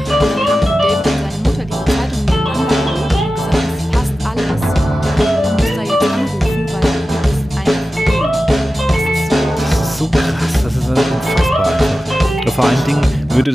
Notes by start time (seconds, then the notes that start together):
0.05 D2, snare, closed hi-hat
0.10 D5
0.20 A2, kick, snare, closed hi-hat
0.37 D5
0.47 A2, snare, closed hi-hat
0.62 F#2, kick, closed hi-hat
0.66 E5
0.79 D5
0.88 F#2 A3 C4 D4 E4 F#4, closed hi-hat
1.04 D2, snare, closed hi-hat
1.30 G#1, closed hi-hat
1.45 A1, kick, closed hi-hat
1.70 A1 A3 B3 C#4 E4 G4, closed hi-hat
1.86 C#2, kick, snare, closed hi-hat
2.13 C#2, closed hi-hat
2.28 E2, kick, closed hi-hat
2.32 A4
2.45 C5
2.54 A3 B3 C#4 E4 G4, closed hi-hat
2.59 A4
2.69 D2 A4, snare, closed hi-hat
2.87 C5
2.95 D2, closed hi-hat
3.02 A4
3.10 A1, kick, closed hi-hat
3.14 A4
3.37 A1 A3 B3 C#4 E4 G4, closed hi-hat
3.52 E2, kick, snare, closed hi-hat
3.78 E2, closed hi-hat
3.93 C#2, kick, snare, closed hi-hat
4.19 C#2, closed hi-hat
4.37 snare
4.49 mid tom
4.60 A1 A3 C4 D4 E4 F#4, floor tom
4.76 D2, kick, closed hi-hat
5.02 D2, snare, closed hi-hat
5.17 F#2 E5, kick, snare, closed hi-hat
5.35 D5
5.43 F#2 A3 C4 D4 E4 F#4, closed hi-hat
5.58 A2 B4, kick, snare, closed hi-hat
5.85 closed hi-hat
5.90 D5
6.00 G2 E5, snare, closed hi-hat
6.17 B4
6.26 G1, closed hi-hat
6.41 A1, kick, closed hi-hat
6.45 A4
6.67 A1, closed hi-hat
6.82 E2, kick, snare, closed hi-hat
7.07 E2 A3 B3 C#4 E4 G4, snare, closed hi-hat
7.24 C#2, kick, snare, closed hi-hat
7.50 C#2, closed hi-hat
7.65 A1, snare, closed hi-hat
7.92 A1, closed hi-hat
7.97 A4
8.07 A1 C5, kick, closed hi-hat
8.23 E5
8.32 A1, closed hi-hat
8.48 C#2, kick, snare, closed hi-hat
8.74 C#2, closed hi-hat
8.79 C5
8.89 E2, kick, snare, closed hi-hat
8.93 A4
9.06 A4
9.15 closed hi-hat
9.30 D2 G#3 A#3 C4 D#4 F#4, snare, closed hi-hat
9.56 D2 A3 B3 C#4 E4 G4, snare, closed hi-hat
9.71 A1, kick, closed hi-hat
9.98 A1, closed hi-hat
10.13 E2, kick, snare, closed hi-hat
10.39 E2, snare, closed hi-hat
10.54 C#2, kick, closed hi-hat
10.81 C#2, closed hi-hat
10.95 A3 B3 C#4 E4 G4, snare, closed hi-hat
11.22 A1, closed hi-hat
11.27 A4
11.37 E1 C5, kick, closed hi-hat
11.55 E5
11.64 E1, snare, closed hi-hat
11.79 G#1, kick, snare, closed hi-hat
12.05 G#1, snare, closed hi-hat
12.11 C5
12.20 B1, kick, closed hi-hat
12.24 G4
12.38 G#4
12.47 closed hi-hat
12.61 A1 G#3 B3 D4 E4 F#4, snare, closed hi-hat
12.88 A1, closed hi-hat
13.03 D2, kick, closed hi-hat
13.29 D2 A3 C4 D4 E4 F#4, closed hi-hat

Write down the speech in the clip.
Und dann haben David und seine Mutter diese Zeitung nebeneinander gelegt und gesagt, das passt alles und du musst da jetzt anrufen, weil du bist einer von denen. Das ist so, Das ist so krass, das ist äh, unfassbar einfach. Vor allen Dingen würde